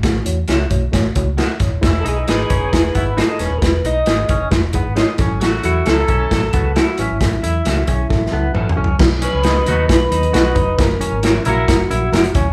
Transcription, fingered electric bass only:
X:1
M:4/4
L:1/16
Q:1/4=134
K:Alyd
V:1 name="Fingered electric bass" clef=bass
A,,,2 E,,2 C,,2 B,,,2 A,,,2 C,,3 z A,,, D,,, | E,,,2 B,,,2 G,,,2 F,,,2 E,,,2 G,,,3 z E,,, D,,, | E,,,2 B,,,2 G,,,2 F,,,2 E,,,3 G,,,2 z A,,, G,,, | A,,,2 E,,2 C,,2 B,,,2 A,,,2 C,,3 z A,,, G,,, |
A,,,2 E,,2 C,,2 B,,,2 A,,,2 C,,2 A,,, z B,,, C,, | B,,,3 C,,3 D,,2 B,,,2 D,,2 B,,,2 =F,,,2 | F,,,3 G,,,3 ^A,,,2 F,,,2 A,,,2 F,,,2 D,,,2 |]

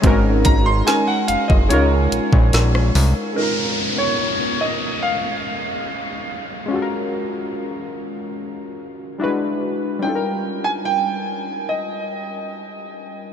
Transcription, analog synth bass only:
X:1
M:4/4
L:1/16
Q:1/4=72
K:Db
V:1 name="Analog synth bass" clef=bass
A,,,4 z2 G,,, G,,, D,,2 B,,, B,,, B,,,2 C,, z | z16 | z16 | z16 |]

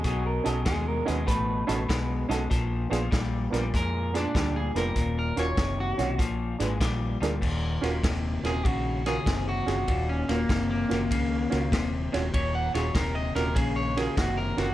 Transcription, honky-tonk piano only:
X:1
M:4/4
L:1/16
Q:"Swing" 1/4=98
K:Ebm
V:1 name="Honky-tonk piano"
z2 [D^D^F=A] z3 [_D^DF=B] z3 [_D^DFA] z3 [_D^DFA] z | z2 [C=DFA] z3 [CDFB] z3 [CDFA] z3 [CDFB] z | z2 [DFGB] z3 [DFGd] z3 [=DFAc] z3 [DFAB] z | z2 [DFGB] z3 [DFGB] z3 [DFGB] z3 [DFGA] z |
z2 [DFGB] z3 [DFGB] z3 [DFGB] z3 [DFGd] z | z2 [DFGA] z3 [DFGB] z3 [DFGB] z3 [DFGB] z |]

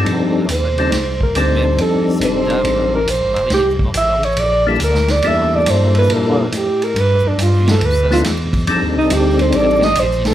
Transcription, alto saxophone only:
X:1
M:4/4
L:1/8
Q:"Swing" 1/4=139
K:F
V:1 name="Alto saxophone"
z2 c3 B c2 | A z c3 B c2 | G z e _d =d G B d | e d c =B _B D G B |
=B D F A B F z2 | z _E G c d _e c A |]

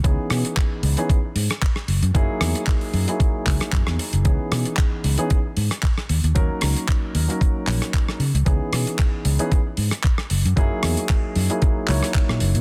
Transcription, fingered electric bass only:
X:1
M:4/4
L:1/16
Q:"Swing 16ths" 1/4=114
K:C#dor
V:1 name="Fingered electric bass" clef=bass
z2 B,, z3 C,, z3 G,, z3 F,,, F,, | F,, z E,, z3 F,, z3 C,, z F,, E,, z F,,, | C,, z B,, z3 C,, z3 G,, z3 D,, D,, | D,, z C,, z3 D,, z3 A,,, z3 C, C,, |
C,, z B,, z3 C,, z3 G,, z3 F,,, F,, | F,, z E,, z3 F,, z3 C,, z2 A,, F,,, A,, |]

